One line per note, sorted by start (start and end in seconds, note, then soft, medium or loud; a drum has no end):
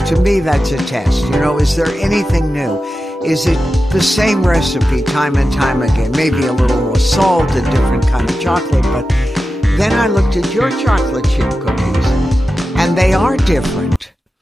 0.00 0.19 G1 medium
0.00 0.19 C4 medium
0.00 0.53 C4 medium
0.00 0.19 E4 medium
0.00 0.53 E4 medium
0.00 0.20 G4 medium
0.00 0.54 G4 medium
0.00 0.20 A4 medium
0.00 0.60 B4 loud
0.15 kick medium
0.15 closed hi-hat medium
0.26 closed hi-hat medium
0.42 muted slap bass stroke soft
0.53 0.65 A1 medium
0.53 0.95 C4 medium
0.53 0.95 E4 medium
0.53 0.95 G4 medium
0.53 0.61 A4 medium
0.53 kick loud
0.53 snare medium
0.53 closed hi-hat medium
0.60 0.99 B4 medium
0.70 closed hi-hat soft
0.79 snare loud
0.79 clap medium
0.79 closed hi-hat medium
1.06 1.19 C2 medium
1.06 1.28 C4 medium
1.06 1.28 E4 medium
1.06 1.28 G4 medium
1.06 1.28 B4 medium
1.06 kick medium
1.06 open hi-hat medium
1.22 1.30 B1 medium
1.22 closed hi-hat medium
1.32 1.45 E1 loud
1.32 1.58 D4 medium
1.32 2.12 D4 medium
1.32 1.58 E4 medium
1.32 2.12 E4 medium
1.32 1.58 G4 medium
1.32 2.12 G4 medium
1.32 1.58 B4 loud
1.32 2.13 B4 loud
1.32 closed hi-hat medium
1.60 1.72 G1 medium
1.60 kick loud
1.60 closed hi-hat medium
1.76 closed hi-hat soft
1.86 muted slap bass stroke soft
1.86 snare loud
1.86 clap medium
1.86 closed hi-hat medium
2.03 2.11 E1 medium
2.13 2.33 D4 medium
2.13 2.34 E4 medium
2.13 2.34 G4 medium
2.13 2.34 B4 medium
2.13 2.39 B5 medium
2.13 open hi-hat medium
2.30 2.38 G1 loud
2.30 kick medium
2.30 closed hi-hat medium
2.41 2.65 G5 medium
2.67 3.09 D4 medium
2.67 3.10 E4 medium
2.67 3.10 G4 medium
2.67 3.10 B4 medium
2.67 2.92 E5 medium
2.95 3.44 E5 medium
3.21 3.42 D4 medium
3.21 3.42 E4 medium
3.21 3.42 G4 medium
3.21 3.42 B4 medium
3.46 3.67 F1 loud
3.46 3.72 C4 medium
3.46 4.26 C4 medium
3.46 3.72 D4 medium
3.46 4.26 D4 medium
3.46 3.72 F4 medium
3.46 4.27 G4 medium
3.46 3.56 G#4 medium
3.46 3.72 A4 loud
3.46 kick loud
3.46 closed hi-hat medium
3.46 crash loud
3.46 tambourine medium
3.55 4.30 A4 loud
3.74 kick loud
3.74 closed hi-hat medium
3.74 tambourine medium
3.90 3.98 G1 medium
3.90 closed hi-hat soft
4.00 muted slap bass stroke soft
4.00 snare loud
4.00 clap medium
4.00 closed hi-hat medium
4.00 tambourine loud
4.17 4.25 A1 medium
4.27 4.48 C4 medium
4.27 4.48 D4 medium
4.27 4.48 F4 medium
4.27 4.48 A4 medium
4.27 closed hi-hat medium
4.27 tambourine medium
4.44 4.52 F1 medium
4.44 kick medium
4.44 closed hi-hat medium
4.54 4.67 F1 loud
4.54 5.34 C4 medium
4.54 5.34 D4 medium
4.54 5.34 G4 medium
4.54 5.34 A4 loud
4.54 closed hi-hat medium
4.54 tambourine medium
4.81 4.94 F2 loud
4.81 kick loud
4.81 snare medium
4.81 closed hi-hat medium
4.81 tambourine medium
4.98 closed hi-hat medium
5.07 snare loud
5.07 clap medium
5.07 closed hi-hat medium
5.07 tambourine loud
5.34 5.47 C2 loud
5.34 kick loud
5.34 open hi-hat medium
5.51 5.59 C2 medium
5.51 closed hi-hat medium
5.61 5.74 F1 loud
5.61 5.87 C4 medium
5.61 6.41 C4 medium
5.61 5.87 D4 medium
5.61 6.41 D4 medium
5.61 5.87 F4 medium
5.61 6.41 G4 medium
5.61 5.87 A4 loud
5.61 6.41 A4 loud
5.61 closed hi-hat medium
5.61 tambourine medium
5.88 6.01 F1 medium
5.88 kick medium
5.88 closed hi-hat medium
5.88 tambourine medium
6.05 closed hi-hat soft
6.15 muted slap bass stroke soft
6.15 snare loud
6.15 clap medium
6.15 closed hi-hat medium
6.15 tambourine loud
6.32 6.40 F2 loud
6.42 6.62 C4 medium
6.42 6.62 D4 medium
6.42 6.63 F4 medium
6.42 6.63 A4 medium
6.42 closed hi-hat medium
6.42 tambourine medium
6.58 6.66 D2 medium
6.58 kick medium
6.58 closed hi-hat medium
6.68 6.89 C4 medium
6.68 7.48 C4 medium
6.68 6.89 D4 medium
6.68 7.48 D4 medium
6.68 6.90 F4 medium
6.68 7.48 G4 medium
6.68 6.90 A4 medium
6.68 6.77 A#4 medium
6.68 closed hi-hat medium
6.68 tambourine medium
6.77 7.52 B4 medium
6.95 muted slap bass stroke medium
6.95 kick loud
6.95 snare medium
6.95 closed hi-hat medium
6.95 tambourine medium
7.12 7.20 G1 medium
7.12 7.29 C4 medium
7.12 7.29 D4 medium
7.12 7.29 F4 medium
7.12 7.29 A4 medium
7.12 closed hi-hat medium
7.21 snare loud
7.21 clap medium
7.21 closed hi-hat medium
7.21 tambourine medium
7.39 7.47 F1 medium
7.39 7.55 C4 medium
7.39 7.55 D4 medium
7.39 7.56 F4 medium
7.39 7.56 A4 medium
7.48 7.62 F1 medium
7.48 open hi-hat medium
7.65 7.73 G1 medium
7.65 7.74 C4 medium
7.65 7.82 D4 medium
7.65 7.82 F4 medium
7.65 7.83 A4 medium
7.65 closed hi-hat medium
7.75 7.96 C2 loud
7.75 8.01 C4 medium
7.75 8.55 D4 medium
7.75 8.01 E4 medium
7.75 8.55 E4 medium
7.75 8.01 G4 medium
7.75 8.56 G4 medium
7.75 7.85 A4 medium
7.75 8.01 A#4 loud
7.75 kick loud
7.75 closed hi-hat medium
7.75 tambourine medium
7.84 8.59 A#4 loud
8.02 kick loud
8.02 closed hi-hat medium
8.02 tambourine medium
8.19 8.27 D2 medium
8.19 closed hi-hat soft
8.29 muted slap bass stroke soft
8.29 snare loud
8.29 clap medium
8.29 closed hi-hat medium
8.29 tambourine loud
8.46 8.54 E2 medium
8.56 8.77 C4 medium
8.56 8.77 E4 medium
8.56 8.77 G4 medium
8.56 8.77 A#4 medium
8.56 closed hi-hat medium
8.56 tambourine medium
8.73 8.80 C2 loud
8.73 kick medium
8.73 closed hi-hat medium
8.83 8.95 C2 medium
8.83 9.62 D4 medium
8.83 9.63 E4 medium
8.83 9.63 G4 medium
8.83 9.63 A#4 loud
8.83 closed hi-hat medium
8.83 tambourine medium
9.10 9.22 C3 loud
9.10 kick loud
9.10 snare medium
9.10 closed hi-hat medium
9.10 tambourine medium
9.27 closed hi-hat medium
9.36 snare loud
9.36 clap medium
9.36 closed hi-hat medium
9.36 tambourine medium
9.63 9.76 G2 medium
9.63 kick medium
9.63 open hi-hat medium
9.80 9.88 G1 medium
9.80 closed hi-hat medium
9.90 10.03 C2 loud
9.90 10.15 C4 loud
9.90 10.69 D4 medium
9.90 10.15 E4 medium
9.90 10.70 E4 medium
9.90 10.15 G4 medium
9.90 10.70 G4 medium
9.90 9.99 A4 medium
9.90 10.15 A#4 loud
9.90 closed hi-hat medium
9.90 tambourine medium
9.98 10.73 A#4 loud
10.17 10.30 C2 medium
10.17 kick loud
10.17 closed hi-hat medium
10.17 tambourine medium
10.34 closed hi-hat soft
10.44 muted slap bass stroke soft
10.44 snare loud
10.44 clap medium
10.44 closed hi-hat medium
10.44 tambourine loud
10.60 10.68 C3 medium
10.70 10.91 C4 medium
10.70 10.91 E4 medium
10.70 10.91 G4 medium
10.70 10.91 A#4 medium
10.70 open hi-hat medium
10.70 tambourine medium
10.87 10.95 G2 medium
10.87 kick medium
10.87 closed hi-hat medium
10.97 11.18 C4 medium
10.97 11.76 D4 medium
10.97 11.18 E4 medium
10.97 11.77 E4 medium
10.97 11.18 G4 medium
10.97 11.77 G4 medium
10.97 11.18 A#4 medium
10.97 11.77 C5 loud
10.97 closed hi-hat medium
10.97 tambourine medium
11.24 muted slap bass stroke soft
11.24 kick loud
11.24 snare medium
11.24 closed hi-hat medium
11.24 tambourine medium
11.40 11.48 C2 medium
11.40 11.57 C4 medium
11.40 11.57 E4 medium
11.40 11.57 G4 medium
11.40 11.57 A#4 medium
11.40 closed hi-hat soft
11.51 closed hi-hat medium
11.51 high tom medium
11.67 11.75 A#1 medium
11.67 11.84 C4 medium
11.67 11.84 E4 medium
11.67 11.84 G4 medium
11.67 11.84 A#4 medium
11.67 mid tom medium
11.78 11.90 A#1 loud
11.78 mid tom medium
11.78 open hi-hat medium
11.94 12.02 C2 medium
11.94 12.02 C4 medium
11.94 12.11 E4 medium
11.94 12.11 G4 medium
11.94 12.11 A#4 medium
11.94 closed hi-hat medium
11.94 floor tom loud
12.04 12.25 F1 loud
12.04 13.96 C3 medium
12.04 13.96 F3 medium
12.04 13.96 A3 medium
12.04 12.29 C4 loud
12.04 12.84 C4 medium
12.04 12.29 D4 medium
12.04 12.84 D4 medium
12.04 13.96 D4 medium
12.04 12.29 F4 medium
12.04 12.84 G4 medium
12.04 12.30 A4 loud
12.04 12.84 A4 medium
12.04 kick loud
12.04 crash medium
12.04 tambourine medium
12.31 kick loud
12.31 closed hi-hat medium
12.31 tambourine medium
12.48 12.56 G1 medium
12.48 closed hi-hat soft
12.58 muted slap bass stroke soft
12.58 snare loud
12.58 clap medium
12.58 closed hi-hat medium
12.58 tambourine loud
12.75 12.83 A1 loud
12.85 13.05 C4 medium
12.85 13.05 D4 medium
12.85 13.05 F4 medium
12.85 13.05 A4 medium
12.85 closed hi-hat medium
12.85 tambourine medium
13.01 13.09 F1 medium
13.01 kick medium
13.01 closed hi-hat medium
13.12 13.24 F1 loud
13.12 13.91 C4 medium
13.12 13.91 D4 medium
13.12 13.91 G4 medium
13.12 13.91 A4 medium
13.12 closed hi-hat medium
13.12 tambourine medium
13.38 13.51 F2 medium
13.38 kick loud
13.38 snare medium
13.38 closed hi-hat medium
13.38 tambourine medium
13.55 closed hi-hat medium
13.65 snare loud
13.65 clap medium
13.65 closed hi-hat medium
13.65 tambourine medium
13.92 13.96 C2 loud
13.92 kick medium
13.92 open hi-hat medium